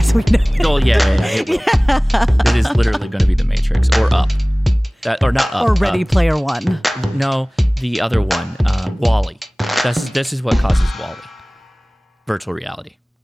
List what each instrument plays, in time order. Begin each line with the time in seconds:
Already playing: 808-style bass A1, downlifter
0.01 closed hi-hat
0.03 closed hi-hat
0.09 mid tom
0.27 808-style bass D1, kick, closed hi-hat
0.46 closed hi-hat
0.64 closed hi-hat
0.82 808-style bass C2, mid tom
1.01 clap, closed hi-hat
1.18 mid tom
1.37 closed hi-hat
1.47 closed hi-hat
1.73 808-style bass D1, kick, closed hi-hat
1.92 closed hi-hat
2.10 closed hi-hat
2.28 808-style bass C2, kick, mid tom
2.47 clap, closed hi-hat
2.75 kick
2.83 closed hi-hat
2.93 closed hi-hat
3.02 mid tom
3.20 808-style bass D1, kick, closed hi-hat
3.38 closed hi-hat
3.57 closed hi-hat
3.75 808-style bass C2, mid tom
3.93 clap, closed hi-hat
4.11 mid tom
4.21 808-style bass G1
4.30 closed hi-hat
4.40 closed hi-hat
4.66 kick, closed hi-hat
4.85 closed hi-hat
5.03 closed hi-hat
5.21 kick, mid tom
5.40 clap, closed hi-hat
5.67 kick
5.76 closed hi-hat
5.86 closed hi-hat
5.94 mid tom
6.12 kick, closed hi-hat
6.31 closed hi-hat
6.33 closed hi-hat
6.36 closed hi-hat
6.38 closed hi-hat
6.49 closed hi-hat
6.55 closed hi-hat
6.61 closed hi-hat
6.67 mid tom
6.85 clap, closed hi-hat
7.04 mid tom
7.22 closed hi-hat
7.32 closed hi-hat
7.59 kick, closed hi-hat
7.77 closed hi-hat
7.95 closed hi-hat
8.14 kick, mid tom
8.32 clap, closed hi-hat
8.60 kick
8.68 closed hi-hat
8.73 closed hi-hat
8.78 closed hi-hat
8.82 closed hi-hat
8.87 mid tom
9.05 kick, closed hi-hat
9.23 closed hi-hat
9.42 closed hi-hat
9.60 clap, mid tom
9.65 clap
9.70 clap
9.74 clap
9.78 clap, closed hi-hat
9.97 mid tom
10.06 closed hi-hat
10.15 closed hi-hat
10.25 closed hi-hat
10.51 808-style bass D1, kick, snare
10.70 808-style bass D1, kick, crash